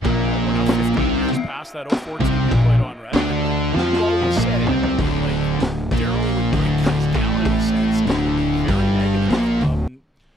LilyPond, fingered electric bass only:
\new Staff \with { instrumentName = "Fingered electric bass" } { \clef bass \time 4/4 \key d \minor \tempo 4 = 97 bes,,4. c,8 r4. c,8 | bes,,8 r8 d,4 f,4 bes,,8 c,8 | d,,4 d,,8 bes,,4 d,,4 a,,8~ | a,,4 d,,4 g,,4 bes,,8 d,,8 | }